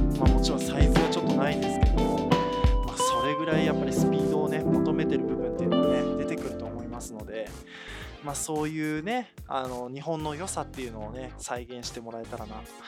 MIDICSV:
0, 0, Header, 1, 5, 480
1, 0, Start_track
1, 0, Tempo, 681818
1, 183, Time_signature, 4, 2, 24, 8
1, 8437, End_track
2, 0, Start_track
2, 0, Title_t, "Clean electric guitar"
2, 0, Program_c, 0, 27
2, 674, Note_on_c, 0, 69, 80
2, 1040, Note_off_c, 0, 69, 0
2, 1040, Note_on_c, 0, 67, 80
2, 1153, Note_off_c, 0, 67, 0
2, 1153, Note_on_c, 0, 67, 79
2, 1390, Note_on_c, 0, 69, 95
2, 1395, Note_off_c, 0, 67, 0
2, 1625, Note_off_c, 0, 69, 0
2, 1628, Note_on_c, 0, 71, 101
2, 2106, Note_off_c, 0, 71, 0
2, 2109, Note_on_c, 0, 72, 105
2, 3003, Note_off_c, 0, 72, 0
2, 3003, Note_on_c, 0, 71, 105
2, 3518, Note_off_c, 0, 71, 0
2, 4028, Note_on_c, 0, 74, 94
2, 6670, Note_off_c, 0, 74, 0
2, 8437, End_track
3, 0, Start_track
3, 0, Title_t, "Felt piano"
3, 0, Program_c, 1, 0
3, 0, Control_c, 1, 64, 127
3, 0, Note_on_c, 1, 53, 77
3, 0, Note_on_c, 1, 57, 74
3, 0, Note_on_c, 1, 60, 70
3, 0, Note_on_c, 1, 62, 72
3, 0, Note_on_c, 1, 65, 88
3, 0, Note_on_c, 1, 69, 99
3, 0, Note_on_c, 1, 72, 105
3, 135, Note_off_c, 1, 53, 0
3, 142, Note_off_c, 1, 57, 0
3, 146, Note_off_c, 1, 60, 0
3, 152, Note_off_c, 1, 62, 0
3, 156, Note_on_c, 1, 52, 101
3, 158, Note_off_c, 1, 65, 0
3, 165, Note_on_c, 1, 55, 84
3, 177, Note_on_c, 1, 59, 86
3, 189, Note_on_c, 1, 60, 98
3, 192, Control_c, 1, 64, 0
3, 194, Note_off_c, 1, 72, 0
3, 196, Note_off_c, 1, 69, 0
3, 200, Note_on_c, 1, 67, 99
3, 337, Control_c, 1, 64, 127
3, 475, Note_off_c, 1, 52, 0
3, 479, Note_off_c, 1, 55, 0
3, 485, Note_off_c, 1, 59, 0
3, 491, Note_off_c, 1, 60, 0
3, 497, Note_off_c, 1, 67, 0
3, 547, Note_on_c, 1, 52, 73
3, 558, Note_on_c, 1, 55, 70
3, 570, Note_on_c, 1, 59, 69
3, 578, Note_on_c, 1, 60, 69
3, 589, Note_on_c, 1, 69, 80
3, 840, Note_off_c, 1, 52, 0
3, 845, Note_off_c, 1, 55, 0
3, 851, Note_off_c, 1, 59, 0
3, 855, Note_off_c, 1, 60, 0
3, 861, Note_off_c, 1, 69, 0
3, 866, Note_on_c, 1, 52, 81
3, 877, Note_on_c, 1, 55, 73
3, 888, Note_on_c, 1, 59, 74
3, 899, Note_on_c, 1, 60, 70
3, 907, Note_on_c, 1, 62, 90
3, 1295, Note_off_c, 1, 52, 0
3, 1301, Note_off_c, 1, 55, 0
3, 1306, Note_off_c, 1, 59, 0
3, 1312, Note_off_c, 1, 60, 0
3, 1316, Note_off_c, 1, 62, 0
3, 1362, Note_on_c, 1, 52, 72
3, 1373, Note_on_c, 1, 55, 69
3, 1382, Note_on_c, 1, 59, 73
3, 1393, Note_on_c, 1, 60, 58
3, 1405, Note_on_c, 1, 62, 73
3, 2168, Note_off_c, 1, 52, 0
3, 2174, Note_off_c, 1, 55, 0
3, 2178, Note_off_c, 1, 59, 0
3, 2184, Note_off_c, 1, 60, 0
3, 2190, Note_off_c, 1, 62, 0
3, 2478, Note_on_c, 1, 52, 86
3, 2490, Note_on_c, 1, 55, 80
3, 2511, Note_on_c, 1, 60, 70
3, 2521, Note_on_c, 1, 67, 90
3, 2765, Note_off_c, 1, 52, 0
3, 2771, Note_off_c, 1, 55, 0
3, 2782, Note_off_c, 1, 60, 0
3, 2787, Note_off_c, 1, 67, 0
3, 2794, Note_on_c, 1, 52, 93
3, 2802, Note_on_c, 1, 55, 84
3, 2824, Note_on_c, 1, 60, 81
3, 2836, Note_on_c, 1, 67, 104
3, 3219, Note_off_c, 1, 52, 0
3, 3223, Note_off_c, 1, 55, 0
3, 3234, Note_off_c, 1, 60, 0
3, 3240, Note_off_c, 1, 67, 0
3, 3274, Note_on_c, 1, 52, 88
3, 3287, Note_on_c, 1, 55, 84
3, 3307, Note_on_c, 1, 60, 72
3, 3320, Note_on_c, 1, 64, 106
3, 3535, Note_on_c, 1, 67, 63
3, 3678, Note_off_c, 1, 67, 0
3, 3686, Note_on_c, 1, 69, 65
3, 3700, Note_off_c, 1, 52, 0
3, 3706, Note_off_c, 1, 55, 0
3, 3716, Note_off_c, 1, 60, 0
3, 3723, Note_off_c, 1, 64, 0
3, 3777, Note_off_c, 1, 69, 0
3, 3792, Note_on_c, 1, 71, 65
3, 3919, Note_on_c, 1, 72, 60
3, 3927, Note_off_c, 1, 71, 0
3, 3935, Note_on_c, 1, 53, 81
3, 3981, Note_on_c, 1, 57, 76
3, 4024, Note_on_c, 1, 60, 79
3, 4032, Control_c, 1, 64, 0
3, 4067, Note_on_c, 1, 62, 79
3, 4112, Note_on_c, 1, 69, 93
3, 4149, Control_c, 1, 64, 127
3, 4152, Note_off_c, 1, 72, 0
3, 6577, Note_off_c, 1, 53, 0
3, 6623, Note_off_c, 1, 57, 0
3, 6665, Note_off_c, 1, 60, 0
3, 6709, Note_off_c, 1, 62, 0
3, 6754, Note_off_c, 1, 69, 0
3, 7714, Control_c, 1, 64, 0
3, 8437, End_track
4, 0, Start_track
4, 0, Title_t, "Upright bass"
4, 0, Program_c, 2, 32
4, 0, Note_on_c, 2, 38, 91
4, 71, Note_off_c, 2, 38, 0
4, 8437, End_track
5, 0, Start_track
5, 0, Title_t, "Drums"
5, 107, Note_on_c, 9, 42, 41
5, 177, Note_off_c, 9, 42, 0
5, 184, Note_on_c, 9, 36, 103
5, 193, Note_on_c, 9, 42, 85
5, 254, Note_off_c, 9, 36, 0
5, 263, Note_off_c, 9, 42, 0
5, 336, Note_on_c, 9, 42, 49
5, 406, Note_off_c, 9, 42, 0
5, 428, Note_on_c, 9, 42, 68
5, 498, Note_off_c, 9, 42, 0
5, 567, Note_on_c, 9, 36, 79
5, 581, Note_on_c, 9, 42, 49
5, 637, Note_off_c, 9, 36, 0
5, 651, Note_off_c, 9, 42, 0
5, 669, Note_on_c, 9, 42, 91
5, 676, Note_on_c, 9, 38, 112
5, 739, Note_off_c, 9, 42, 0
5, 746, Note_off_c, 9, 38, 0
5, 826, Note_on_c, 9, 42, 48
5, 896, Note_off_c, 9, 42, 0
5, 911, Note_on_c, 9, 42, 70
5, 982, Note_off_c, 9, 42, 0
5, 1070, Note_on_c, 9, 42, 51
5, 1140, Note_off_c, 9, 42, 0
5, 1143, Note_on_c, 9, 42, 75
5, 1213, Note_off_c, 9, 42, 0
5, 1286, Note_on_c, 9, 36, 98
5, 1309, Note_on_c, 9, 42, 55
5, 1357, Note_off_c, 9, 36, 0
5, 1379, Note_off_c, 9, 42, 0
5, 1396, Note_on_c, 9, 42, 75
5, 1466, Note_off_c, 9, 42, 0
5, 1532, Note_on_c, 9, 42, 47
5, 1603, Note_off_c, 9, 42, 0
5, 1632, Note_on_c, 9, 38, 100
5, 1633, Note_on_c, 9, 42, 70
5, 1702, Note_off_c, 9, 38, 0
5, 1703, Note_off_c, 9, 42, 0
5, 1778, Note_on_c, 9, 42, 45
5, 1849, Note_off_c, 9, 42, 0
5, 1859, Note_on_c, 9, 36, 104
5, 1875, Note_on_c, 9, 42, 65
5, 1930, Note_off_c, 9, 36, 0
5, 1945, Note_off_c, 9, 42, 0
5, 2027, Note_on_c, 9, 42, 42
5, 2097, Note_off_c, 9, 42, 0
5, 8437, End_track
0, 0, End_of_file